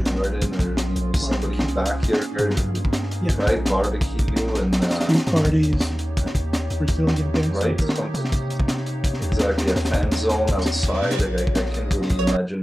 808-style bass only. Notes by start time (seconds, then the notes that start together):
Already playing: A#1
0.59 A#1
0.96 A#1
1.14 A#1
1.68 C2
2.39 G2
3.47 A#1
4.01 A#1
5.27 G2
5.45 D#2
6.35 D#2
6.71 D#2
6.88 D#2
7.43 F2
8.14 C3
9.22 D#2
9.76 D#2
10.49 D#2
11.02 C3
11.19 A#1
12.10 A#1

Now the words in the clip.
garden or, you know, somebody's backyard, yeah. right? Barbecue and uh, street parties, Brazilian dance. Right exactly a fan zone outside. Like, I, can't really imagine